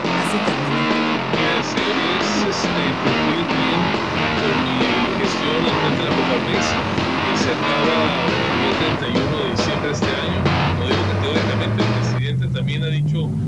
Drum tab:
CC |--------|x-------|--------|--------|
HH |o-o-o-o-|--o-o-o-|o-o-o-o-|o-o-o-o-|
SD |o-o-o-o-|o-o-o-o-|o-o-o-o-|o-o-o-o-|
BD |o-o-o-o-|o-o-o-o-|o-o-o-o-|o-o-o-o-|

CC |--------|--------|--------|
HH |o-o-o-o-|o-o-o-o-|o-o-o-o-|
SD |o-o-o-o-|o-o-o-o-|o-o-o-o-|
BD |o-o-o-o-|o-------|o-------|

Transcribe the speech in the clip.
a su término. Mi deseo es este, cumplir bien con mi gestión al frente de la Coparmex, que se acaba el día 31 de diciembre de este año. Lo digo categóricamente, el presidente también ha dicho